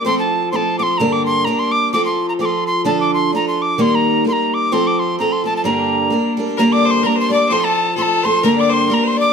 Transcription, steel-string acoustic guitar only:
X:1
M:2/4
L:1/8
Q:"Swing" 1/4=129
K:Gm
V:1 name="Steel-string acoustic guitar"
[F,CFA]2 [F,CFA] [F,CFA] | [G,,D,G,B,DB]2 [G,B,DB]2 | [F,CFA]2 [F,CFA]2 | [D,F,DFA]2 [F,DFA]2 |
[E,G,B,EB]2 [G,B,EB]2 | [F,CFA]2 [F,CFA] [F,CFA] | [G,,D,G,B,DB]2 [G,B,DB] [G,B,DB] | [G,,D,G,B,DB]2 [G,B,DB] [G,B,DB] |
[F,CFA]2 [F,CFA] [F,CFA] | [G,,D,G,B,DB]2 [G,B,DB]2 |]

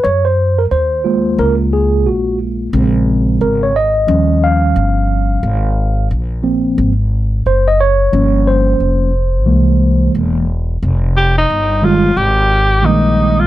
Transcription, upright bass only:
X:1
M:4/4
L:1/8
Q:"Swing 16ths" 1/4=89
K:Fm
V:1 name="Upright bass" clef=bass
_G,,2 E,,2 D,,2 B,,,2 | B,,,2 A,,,2 E,,2 G,,,2 | A,,,2 B,,,2 A,,,2 _G,,,2 | G,,,2 F,,,2 C,,2 =E,,,2 |
F,,,2 G,,,2 A,,,2 B,,,2 |]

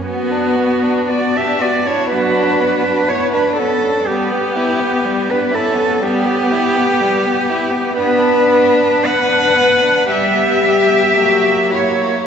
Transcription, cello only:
X:1
M:4/4
L:1/16
Q:1/4=60
K:Bm
V:1 name="Cello"
F4 d e d c B4 c B A2 | G4- G B A2 G8 | B4 f4 e6 c2 |]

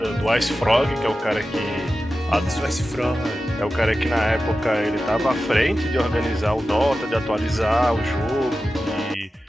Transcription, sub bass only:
X:1
M:4/4
L:1/16
Q:1/4=131
K:Ebdor
V:1 name="Sub bass" clef=bass
B,,,8 z3 F,,, F,,,4 | E,,8 z2 E,,2 z4 | E,,8 z3 B,,, B,,,2 E,,,2 | E,,8 z2 E,,2 z4 |
E,,8 z2 E,,, E,,2 z3 |]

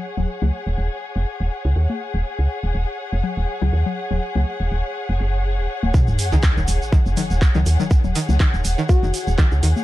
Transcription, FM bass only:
X:1
M:4/4
L:1/16
Q:"Swing 16ths" 1/4=122
K:Ebm
V:1 name="FM bass" clef=bass
z E,,, z D,, z E,,, E,,, z2 F,,, z E,,, z D,, E,, z | z E,,, z D,, z E,,, E,,, z2 F,,, z E,,, z D,, E,, z | z E,,, z D,, z E,,, E,,, z2 F,,, G,,,3 E,,, z E,,, | z E,,, z D,, z E,,, E,,, z2 F,,, z E,,, z D,, E,, z |
z E,,, z D,, z E,,, E,,, z2 F,,, z E,,, z D,, E,, z |]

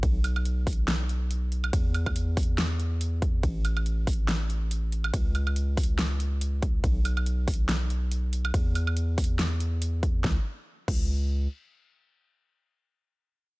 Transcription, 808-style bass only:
X:1
M:4/4
L:1/8
Q:"Swing 16ths" 1/4=141
K:E
V:1 name="808-style bass" clef=bass
B,,,8 | E,,8 | A,,,8 | C,,8 |
B,,,8 | E,,8 | C,, z2 C,,3 z2 | z8 |]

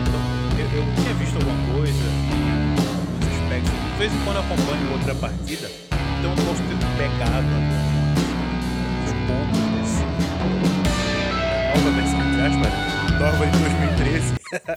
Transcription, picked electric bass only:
X:1
M:4/4
L:1/8
Q:1/4=67
K:Bm
V:1 name="Picked electric bass" clef=bass
B,,, B,,,,2 C,,,2 D,,, B,,,, E,,, | B,,,, C,,, B,,,, B,,,, z C,,, B,,,, B,,, | D,,,2 B,,,,3 A,,, E,,, F,,, | B,,,,2 C,,,2 G,,, E,,,2 B,,,, |]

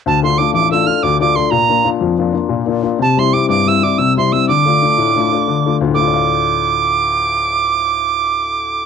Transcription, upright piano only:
X:1
M:9/8
L:1/8
Q:3/8=122
K:Dm
V:1 name="Upright piano"
D,, [A,DF] [A,DF] A,,, [A,DF] [A,DF] D,, [A,DF] [A,DF] | B,, [B,DF] [B,DF] F,, [B,DF] [B,DF] B,, [B,DF] [B,DF] | C, [G,CE] [G,CE] G,, [G,CE] [G,CE] C, [G,CE] [G,CE] | D, [A,DF] [A,DF] A,, [A,DF] [A,DF] D, [A,DF] [A,DF] |
[D,,A,,A,Fdf]8- [D,,A,,A,Fdf]- | [D,,A,,A,Fdf]8- [D,,A,,A,Fdf] |]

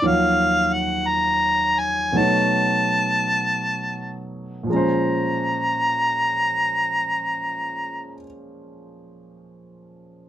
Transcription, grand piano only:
X:1
M:4/4
L:1/8
Q:"Swing" 1/4=43
K:Bbm
V:1 name="Grand piano" clef=bass
[E,,E,F,G,d]4 [=B,,^F,=A,^D_d]4 | [B,,F,A,Dc]8 |]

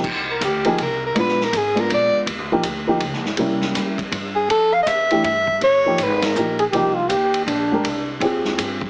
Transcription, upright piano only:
X:1
M:3/4
L:1/8
Q:"Swing" 1/4=162
K:Gphr
V:1 name="Upright piano"
z3 [F,B,EG] z2 | [A,_CDF] z2 [A,CDF]3 | z [F,B,EG] z [F,B,EG] z2 | [G,B,_D=E]3 z3 |
z3 [=E,=A,DG] z2 | z [F,^A,^DG] z2 [F,A,DG] z | [F,B,EG] z4 [A,DGB] | z2 [CFGA]3 z |]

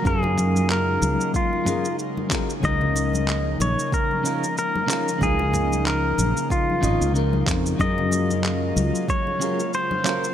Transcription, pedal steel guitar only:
X:1
M:4/4
L:1/8
Q:"Swing 16ths" 1/4=93
K:Db
V:1 name="Pedal steel guitar"
A2 B2 F2 z2 | e3 d B2 B2 | A2 B2 F2 z2 | e4 d2 c2 |]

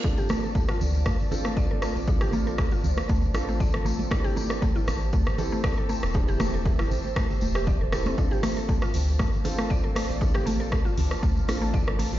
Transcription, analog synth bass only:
X:1
M:4/4
L:1/16
Q:"Swing 16ths" 1/4=118
K:Dm
V:1 name="Analog synth bass" clef=bass
z6 D,,2 G,, z6 A,,,- | A,,,4- A,,, z D,, z D,, z A,,,4- A,,, z | z6 A,,,2 D,, z6 E,,,- | E,,,4- E,,, z A,,, z A,,, z E,,,4- E,,, z |
z6 D,,2 G,, z6 A,,,- | A,,,4- A,,, z D,, z D,, z A,,,4- A,,, z |]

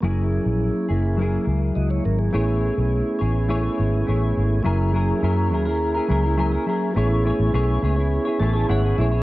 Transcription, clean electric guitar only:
X:1
M:4/4
L:1/16
Q:1/4=104
K:F#mix
V:1 name="Clean electric guitar"
[F,A,EG]6 [A,EG]2 [F,A,EG]8 | [=A,EGc]6 [EGc]2 [A,EGc]4 [A,EGc]4 | [F,EGA]2 [F,EGA]2 [F,EGA]2 [F,EGA] [EGA]2 [EGA] [F,EGA] [EGA] [F,EGA] [EGA] [F,EGA]2 | [=A,EGc]2 [A,EGc]2 [A,EGc]2 [A,EGc] [EGc]2 [EGc] [A,EGc] [EGc] [A,EGc] [EGc] [A,EGc] [EGc] |]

